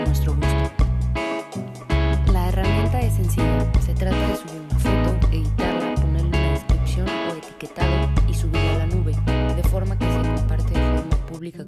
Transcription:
0.06 fingered electric bass C#2, closed hi-hat
0.28 closed hi-hat
0.42 fingered electric bass C#2, clean electric guitar E4 G#4 C#5, closed hi-hat
0.65 closed hi-hat
0.79 fingered electric bass B1, kick, cross-stick, closed hi-hat
1.01 closed hi-hat
1.15 clean electric guitar E4 G#4 C#5, open hi-hat
1.39 closed hi-hat
1.52 closed hi-hat
1.75 closed hi-hat
1.90 fingered electric bass C#2, clean electric guitar E4 G#4 C#5, closed hi-hat
2.13 closed hi-hat
2.27 fingered electric bass G#1, kick, cross-stick, closed hi-hat
2.50 closed hi-hat
2.63 fingered electric bass F#1, clean electric guitar E4 G#4 C#5, closed hi-hat
2.86 muted clean electric guitar stroke, closed hi-hat
3.02 fingered electric bass G#1, closed hi-hat
3.24 closed hi-hat
3.38 fingered electric bass A1, clean electric guitar B3 D#4 G#4, closed hi-hat
3.60 closed hi-hat
3.74 fingered electric bass B1, kick, cross-stick, closed hi-hat
3.96 closed hi-hat
4.11 clean electric guitar B3 D#4 G#4, open hi-hat
4.34 closed hi-hat
4.48 closed hi-hat
4.70 fingered electric bass B1, closed hi-hat
4.85 fingered electric bass A1, clean electric guitar B3 D#4 G#4, closed hi-hat
5.08 closed hi-hat
5.22 fingered electric bass G#1, kick, cross-stick, closed hi-hat
5.45 closed hi-hat
5.58 clean electric guitar B3 D#4 G#4, closed hi-hat
5.80 clean electric guitar B3 D#4 G#4, closed hi-hat
5.96 fingered electric bass C#2, closed hi-hat
6.19 closed hi-hat
6.33 fingered electric bass C#2, clean electric guitar E4 G#4 C#5, closed hi-hat
6.55 closed hi-hat
6.69 fingered electric bass B1, kick, cross-stick, closed hi-hat
6.92 closed hi-hat
7.06 clean electric guitar E4 G#4 C#5, closed hi-hat
7.30 closed hi-hat
7.43 closed hi-hat
7.65 closed hi-hat
7.80 fingered electric bass C#2, clean electric guitar E4 G#4 C#5, closed hi-hat
8.02 closed hi-hat
8.16 fingered electric bass G#1, kick, cross-stick, closed hi-hat
8.39 closed hi-hat
8.54 fingered electric bass F#1, clean electric guitar E4 G#4 C#5, open hi-hat
8.75 muted clean electric guitar stroke, closed hi-hat
8.91 fingered electric bass G#1, closed hi-hat
9.13 closed hi-hat
9.27 fingered electric bass B1, clean electric guitar B3 D#4 G#4, closed hi-hat
9.49 closed hi-hat
9.64 fingered electric bass G#1, kick, cross-stick, closed hi-hat
9.86 closed hi-hat
10.01 fingered electric bass A1, clean electric guitar B3 D#4 G#4, closed hi-hat
10.23 clean electric guitar B3 D#4 G#4, closed hi-hat
10.37 fingered electric bass G#1, closed hi-hat
10.60 closed hi-hat
10.74 fingered electric bass B1, clean electric guitar B3 D#4 G#4, closed hi-hat
10.97 closed hi-hat
11.11 kick, cross-stick, closed hi-hat
11.34 closed hi-hat

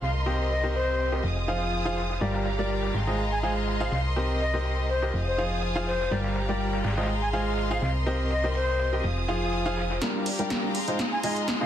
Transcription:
Already playing: string section D#5 A#5 C6, violin section C6
0.02 fm bass C2, string section C4, violin section A#4 D#5, flute F5, snare, closed hi-hat
0.15 closed hi-hat
0.26 grand piano C4 G4 A#4 C5 D#5, open hi-hat
0.50 flute D#5, closed hi-hat
0.57 string section G4
0.63 grand piano C4 G4 A#4 C5 D#5
0.75 flute C5, closed hi-hat
0.99 closed hi-hat
1.12 grand piano G4 A#4 C5 D#5, snare
1.24 fm bass F1, string section F4, violin section G#4 F5 D#6, closed hi-hat
1.37 closed hi-hat
1.48 grand piano F3 F4 G#4 C5 F5, closed hi-hat
1.60 string section C5
1.68 string section G#5
1.72 closed hi-hat
1.85 grand piano F3 F4 G#4 C5 F5
1.97 snare, closed hi-hat
2.10 snare, closed hi-hat
2.21 fm bass G1, grand piano G3 F4 G4 A#4 D5, violin section G4 A#5, string section G4, closed hi-hat
2.34 snare
2.44 string section G5, snare, closed hi-hat
2.53 string section D5 A#5
2.59 grand piano G3 F4 G4 A#4 D5
2.70 closed hi-hat
2.83 snare
2.94 fm bass G#1, violin section G#4 C6, string section G#4, snare, closed hi-hat
3.01 string section D#5
3.07 grand piano G#3 F4 G#4 C5 D#5, snare
3.19 closed hi-hat
3.32 flute G#5
3.39 string section C6
3.43 grand piano G#3 F4 G#4 C5 F5, flute G#5, closed hi-hat
3.56 closed hi-hat
3.67 closed hi-hat
3.80 grand piano F4 G#4 C5 F5, flute F5
3.92 fm bass C2, string section C4, violin section A#4 D#5, flute F5, snare, closed hi-hat
4.05 closed hi-hat
4.16 grand piano C4 G4 A#4 C5 D#5, open hi-hat
4.28 string section G4
4.41 flute D#5, closed hi-hat
4.54 grand piano C4 G4 A#4 C5 D#5
4.65 closed hi-hat
4.89 flute C5, closed hi-hat
5.02 grand piano G4 A#4 C5 D#5, snare
5.13 fm bass F1, string section F4, violin section G#4 F5 D#6, closed hi-hat
5.27 flute C5, closed hi-hat
5.38 grand piano F3 F4 G#4 C5 F5, closed hi-hat
5.48 string section C5, closed hi-hat
5.58 string section G#5
5.63 closed hi-hat
5.76 grand piano F3 F4 G#4 C5 F5
5.87 flute C5, snare, closed hi-hat
6.00 snare
6.11 fm bass G1, grand piano G3 F4 G4 A#4 D5, violin section G4 A#5, string section G4, closed hi-hat
6.24 snare
6.36 snare, closed hi-hat
6.45 grand piano G3 D5, string section D5 G5 A#5, closed hi-hat
6.49 grand piano F4 G4 A#4
6.60 closed hi-hat
6.73 snare
6.84 fm bass G#1, violin section G#4 F5 C6, string section G#4, snare, closed hi-hat
6.91 snare, closed hi-hat
6.97 grand piano G#3 F4 G#4 C5 D#5, snare, closed hi-hat
7.03 snare, closed hi-hat
7.09 closed hi-hat
7.22 flute G#5
7.29 string section D#5 C6
7.33 grand piano G#3 F4 G#4 C5 F5, flute G#5, closed hi-hat
7.46 closed hi-hat
7.58 closed hi-hat
7.71 grand piano F4 G#4 C5 F5, flute F5
7.82 fm bass C2, string section C4, violin section A#4 D#5 C6, flute F5, snare, closed hi-hat
7.95 closed hi-hat
8.06 grand piano C4 G4 A#4 C5 D#5, closed hi-hat, open hi-hat
8.19 closed hi-hat
8.31 string section G4, flute D#5, closed hi-hat
8.44 grand piano C4 G4 A#4 C5 D#5, closed hi-hat
8.55 flute C5, closed hi-hat
8.68 closed hi-hat
8.80 closed hi-hat
8.93 grand piano G4 A#4 C5 D#5, closed hi-hat
9.04 fm bass F1, string section F4, violin section G#4 F5 D#6, closed hi-hat
9.17 closed hi-hat
9.28 grand piano F3 F4 G#4 C5 F5, closed hi-hat
9.41 string section C5, closed hi-hat
9.48 string section G#5
9.53 closed hi-hat
9.66 grand piano F3 F4 G#4 C5 F5
9.77 snare, closed hi-hat
9.90 snare, closed hi-hat
10.01 grand piano G3 D4 F4 G4 A#4, string section G4, violin section G4 F5 A#5, kick, snare, closed hi-hat
10.18 string section D5
10.26 open hi-hat
10.35 string section G5 A#5
10.39 grand piano G3 D4 F4 G4 A#4, closed hi-hat
10.50 kick, snare, closed hi-hat
10.74 string section G#4, violin section G#4 C6, open hi-hat
10.88 grand piano G#3 D#4 F4 G#4 C5, closed hi-hat
10.99 kick, snare, closed hi-hat
11.12 flute G#5
11.19 string section D#5 C6
11.23 grand piano G#3 D#4 F4 G#4 D#5, flute G#5, open hi-hat
11.36 closed hi-hat
11.48 kick, snare, closed hi-hat
11.61 grand piano C3 D#4 F4 G#4 D#5, flute F5

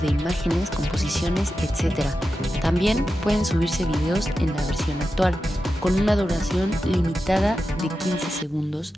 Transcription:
Already playing: synth drone E3 G3
0.08 acid bass E3, kick, closed hi-hat
0.19 acid bass E3, closed hi-hat
0.29 analog synth bass E1, acid bass E3, open hi-hat
0.40 analog synth bass E1, cross-stick, closed hi-hat
0.51 acid bass E3, kick, snare, closed hi-hat
0.62 closed hi-hat
0.72 analog synth bass E1, acid bass E3, cross-stick, open hi-hat
0.83 analog synth bass E1, acid bass D3, closed hi-hat
0.94 acid bass F#3, kick, closed hi-hat
1.04 acid bass E3, closed hi-hat
1.15 analog synth bass E2, acid bass E3, cross-stick, open hi-hat
1.26 analog synth bass E1, acid bass E3, closed hi-hat
1.36 acid bass E3, kick, snare, closed hi-hat
1.47 cross-stick
1.58 analog synth bass E2, acid bass E3, open hi-hat
1.69 analog synth bass A1, closed hi-hat
1.79 acid bass E3, synth drone B3, kick, closed hi-hat
1.90 acid bass E3, closed hi-hat
2.01 analog synth bass E1, acid bass E3, cross-stick, open hi-hat
2.12 analog synth bass E1, closed hi-hat
2.22 acid bass E3, kick, snare, closed hi-hat
2.33 cross-stick, closed hi-hat
2.44 analog synth bass E1, acid bass E3, open hi-hat
2.54 analog synth bass E1, acid bass D3, closed hi-hat
2.65 acid bass F#3, kick, closed hi-hat
2.76 acid bass E3, cross-stick, closed hi-hat
2.87 analog synth bass E1, acid bass F#3, open hi-hat
2.97 analog synth bass E1, acid bass F#3, closed hi-hat
3.08 acid bass E3, kick, cross-stick, snare, closed hi-hat
3.29 analog synth bass E1, acid bass E3, open hi-hat
3.40 analog synth bass E2, closed hi-hat
3.51 acid bass E3, kick, cross-stick, closed hi-hat
3.62 acid bass E3, closed hi-hat
3.72 analog synth bass E1, acid bass E3, open hi-hat
3.83 analog synth bass E1, cross-stick, closed hi-hat
3.94 acid bass E3, kick, snare, closed hi-hat
4.04 closed hi-hat
4.15 analog synth bass E1, acid bass E3, open hi-hat
4.26 analog synth bass E1, acid bass D3, cross-stick, closed hi-hat
4.36 acid bass F#3, kick, closed hi-hat
4.47 acid bass E3, closed hi-hat
4.58 analog synth bass E1, acid bass F#3, cross-stick, open hi-hat
4.69 analog synth bass E1, acid bass F#3, closed hi-hat
4.79 acid bass E3, kick, snare, closed hi-hat
5.01 analog synth bass E1, acid bass E3, cross-stick, open hi-hat
5.12 analog synth bass E1, closed hi-hat
5.22 acid bass E3, synth drone D4, kick, closed hi-hat
5.33 acid bass E3, cross-stick, closed hi-hat
5.44 analog synth bass E1, acid bass E3, open hi-hat
5.54 analog synth bass E1, closed hi-hat
5.65 acid bass E3, kick, snare, closed hi-hat
5.76 cross-stick, closed hi-hat
5.86 analog synth bass E1, acid bass E3, open hi-hat
5.97 analog synth bass E1, acid bass D3, closed hi-hat
6.08 acid bass F#3, kick, cross-stick, closed hi-hat
6.19 acid bass E3, closed hi-hat
6.29 analog synth bass E1, acid bass F#3, open hi-hat
6.40 analog synth bass E1, acid bass F#3, closed hi-hat
6.51 acid bass E3, kick, cross-stick, snare, closed hi-hat
6.72 analog synth bass E1, acid bass E3, open hi-hat
6.83 analog synth bass E2, cross-stick, closed hi-hat
6.94 acid bass E3, kick, closed hi-hat
7.04 acid bass E3, closed hi-hat
7.15 analog synth bass E1, acid bass E3, open hi-hat
7.26 analog synth bass E1, cross-stick, closed hi-hat
7.36 acid bass E3, kick, snare, closed hi-hat
7.47 closed hi-hat
7.58 analog synth bass E1, acid bass E3, cross-stick, open hi-hat
7.69 analog synth bass E1, acid bass D3, closed hi-hat
7.79 acid bass F#3, closed hi-hat, reverse cymbal
7.90 acid bass E3, closed hi-hat
8.01 acid bass F#3, cross-stick, open hi-hat
8.11 acid bass F#3, closed hi-hat
8.22 acid bass E3, snare, closed hi-hat
8.33 snare, closed hi-hat

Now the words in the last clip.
de imágenes, composiciones, etc. También pueden subirse videos en la versión actual, con una duración limitada de 15 segundos